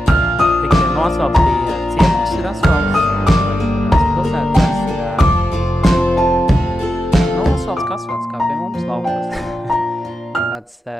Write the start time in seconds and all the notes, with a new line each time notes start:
Already playing: F3 D4 A#4 A#5
0.06 A#1 A#2 F3 C4 D4 F4 F6, kick, floor tom
0.38 A#1 C4 D4 F4 D#6
0.71 A#2 F3 C4 D4 F4 D6, kick, snare
1.04 D4
1.35 A#1 A#2 F3 C4 D4 F4 A#5, kick, floor tom
1.67 C4 D4 F4 A#4
1.99 A#2 F3 C4 D4 F4 A#5, kick, snare
2.31 A2 C4 D4 F4
2.63 G1 G2 D3 G3 A#3 D4 A4 F6, kick, floor tom
2.94 G1 G3 A#3 D4 A4 D#6
3.27 G2 D3 G3 A#3 D4 A4 D6, kick, snare
3.60 A#3
3.92 G1 D3 G3 A#3 D4 A#5, kick, floor tom
4.24 G3 A#3 D4 A#4
4.54 G2 D3 G3 A#3 D4 A4 G5, kick, snare
4.87 G3 A#3 D4 A4
5.19 F1 F2 C3 F3 A3 C4 A4 D6, kick, floor tom
5.52 F1 F3 A3 C4 F4 A4
5.83 F2 C3 F3 A3 C4 A4 C6, kick, snare
6.17 F4 A5
6.48 F1 C3 F3 A3 C4 A4, kick, floor tom
6.79 F3 A3 C4 A4
7.12 F2 C3 F3 A3 C4 A4 F5, kick, snare
7.44 F3 A3 C4 F4 A4, floor tom
7.77 A#2 D6
8.09 C6
8.40 A#5
8.74 F3 F4
9.04 D4 G5
9.38 A#2 F4
9.70 D4 A#5
10.05 F4
10.35 A#2 F6